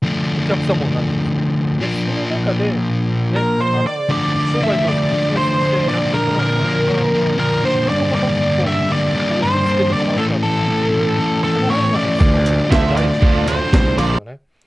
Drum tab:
HH |--------|--------|--------|--------|
SD |--------|--------|--------|--------|
BD |--------|--------|--------|--------|

HH |--------|--------|-x-x-x-x|
SD |--------|--------|--o---o-|
BD |--------|--------|o-o-o-o-|